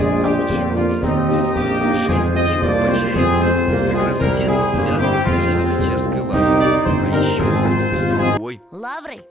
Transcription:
Already playing: tuba A#1, trombone section G#3, woodwind section F4 D5, trumpet section G#4
0.22 french horn section A#3 D4 F4, trumpet section G4, snare
0.49 tuba F2, trombone section A#3, concert bass drum, snare
0.75 french horn section A#3 D4 F4, trumpet section F4, snare
0.90 snare
1.02 tuba D#2, trombone section C4, trumpet section D#4, woodwind section G4 D#5, concert bass drum, snare
1.28 french horn section A#3 D#4 G4, snare
1.43 snare
1.55 tuba A#1, trombone section A#3, trumpet section G4, concert bass drum, snare
1.81 french horn section A#3 D#4 G4
2.08 tuba F2, trombone section G#3, woodwind section F4 C5, trumpet section G#4, concert bass drum, snare, crash
2.34 french horn section G#3 C4 F4, trumpet section D#5, snare
2.61 tuba C2, trombone section A#3, trumpet section D5, concert bass drum, snare
2.87 french horn section G#3 C4 F4, trumpet section C5, snare
3.02 snare
3.14 tuba F2, trombone section C4, trumpet section G#4, concert bass drum, snare
3.40 french horn section G#3 C4 F4, trumpet section C5, snare
3.55 snare
3.66 tuba C2, trombone section A#3, concert bass drum, snare
3.93 trombone section G#3, french horn section G#3 C4 F4, trumpet section G#4
4.19 tuba C2, trombone section G3, woodwind section E4 C5, trumpet section A#4, concert bass drum, snare
4.46 french horn section G3 C4 E4, trumpet section G#4, snare
4.73 tuba G1, trombone section A#3, concert bass drum, snare
4.98 french horn section G3 C4 E4, trombone section C4, trumpet section G4, snare
5.13 snare
5.25 tuba F2, trumpet section F4, woodwind section F4, concert bass drum, snare
5.53 french horn section G#3 C4 F4
5.79 tuba C2, concert bass drum, snare
6.06 french horn section G#3 C4 F4
6.32 tuba C2, trombone section D#4, woodwind section D#4 C5, trumpet section G4, concert bass drum, snare, crash
6.59 french horn section G3 C4 D#4, trumpet section D5, snare
6.85 tuba G1, trombone section C4, trumpet section C5, concert bass drum, snare
7.12 french horn section G3 C4 D#4, trumpet section A#4, snare
7.27 snare
7.39 tuba G#1, woodwind section F4, trumpet section G#4, concert bass drum, snare
7.65 french horn section F3 C4 F4, trumpet section C5, snare
7.79 snare
7.92 tuba G#1, trombone section F4, concert bass drum, snare
8.17 french horn section F3 C4 F4, trombone section D#4, trumpet section G#4

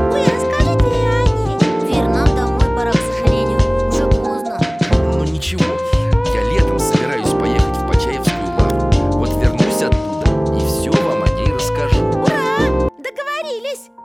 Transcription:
Already playing: grand piano A3 C4 E4 F4 G4
0.12 upright bass E2, maracas
0.25 muted trumpet C5, snare, closed hi-hat, maracas
0.44 maracas
0.57 upright bass A1, grand piano E3 B3 C4 D4, kick, closed hi-hat, low conga, maracas
0.61 grand piano G4
0.78 muted trumpet B4, kick, maracas
0.92 upright bass A1, closed hi-hat, high conga, maracas
1.11 maracas
1.25 muted trumpet A4, kick, closed hi-hat, maracas
1.45 muted trumpet G4, high conga, maracas
1.57 grand piano F3 A#3 D4 D#4 G4, muted trumpet A4, snare, closed hi-hat, maracas
1.80 maracas
1.91 upright bass C2, grand piano F3 A#3 D4 D#4 F#4, muted trumpet F4, closed hi-hat, high conga, low conga, maracas
2.01 grand piano G4
2.13 maracas
2.26 muted trumpet G4, kick, closed hi-hat, maracas
2.46 maracas
2.58 muted trumpet A#4, kick, closed hi-hat, maracas
2.79 upright bass A#1, maracas
2.92 muted trumpet C5, snare, closed hi-hat, maracas
3.12 maracas
3.24 upright bass C2, grand piano G#3 A#3 C4 D#4 G4, kick, closed hi-hat, high conga, low conga, maracas
3.46 maracas
3.59 upright bass F1, kick, closed hi-hat, high conga, maracas
3.79 maracas
3.91 grand piano G#3 A#3 C4 D#4 G4, closed hi-hat, maracas
4.12 kick, closed hi-hat, high conga, maracas
4.24 grand piano G#5, maracas
4.45 grand piano F5, maracas
4.59 snare, high conga, low conga, maracas
4.79 snare, maracas
4.90 upright bass D2, grand piano F3 A3 C4 E4 G4, kick, closed hi-hat, maracas
5.12 maracas
5.25 closed hi-hat, maracas
5.45 upright bass E2, maracas
5.58 muted trumpet C5, snare, closed hi-hat, maracas
5.78 maracas
5.93 upright bass A1, kick, closed hi-hat, low conga, maracas
6.11 muted trumpet B4, kick, maracas
6.24 upright bass A1, closed hi-hat, high conga, maracas
6.44 maracas
6.57 grand piano E3 B3 C4 D4 G4, kick, closed hi-hat, maracas
6.78 muted trumpet A4, high conga, maracas
6.91 snare, closed hi-hat, maracas
7.12 maracas
7.21 grand piano F3 A#3, muted trumpet F#4
7.25 upright bass C2, grand piano D4 D#4 G4, muted trumpet G4, closed hi-hat, high conga, low conga, maracas
7.45 maracas
7.59 kick, closed hi-hat, maracas
7.79 maracas
7.93 muted trumpet A#4, kick, closed hi-hat, maracas
8.11 upright bass A#1, muted trumpet G4, maracas
8.25 muted trumpet F4, snare, closed hi-hat, maracas
8.46 maracas
8.57 upright bass C2, grand piano D#3 G#3 A#3 C4 G4, kick, closed hi-hat, low conga, maracas
8.80 maracas
8.92 upright bass F1, trombone D4, kick, closed hi-hat, high conga, maracas
9.12 maracas
9.25 trombone D#4, closed hi-hat, maracas
9.44 kick, closed hi-hat, high conga, maracas
9.57 grand piano G#3 A#3 C4 D#4 G4, trombone D#4, snare, closed hi-hat, maracas
9.78 maracas
9.92 kick, snare, open hi-hat, high conga, low conga, maracas
10.13 maracas
10.24 upright bass D2, grand piano E3 A3 C4 E4 G4, trombone E4, kick, closed hi-hat, maracas
10.46 maracas
10.59 closed hi-hat, maracas
10.78 upright bass E2, maracas
10.92 muted trumpet C5, snare, closed hi-hat, maracas
11.11 maracas
11.26 upright bass A1, kick, closed hi-hat, low conga, maracas
11.45 muted trumpet B4, kick, maracas
11.59 upright bass A1, closed hi-hat, high conga, maracas
11.78 maracas
11.92 grand piano E3 B3 C4 D4, muted trumpet A4, kick, closed hi-hat, maracas
11.96 grand piano G4
12.12 muted trumpet G4, high conga, maracas
12.25 muted trumpet A4, snare, closed hi-hat, maracas
12.45 maracas
12.57 upright bass C2, grand piano F3 A#3 D4 D#4 G4, closed hi-hat, high conga, low conga, maracas
12.62 muted trumpet C5
12.80 maracas

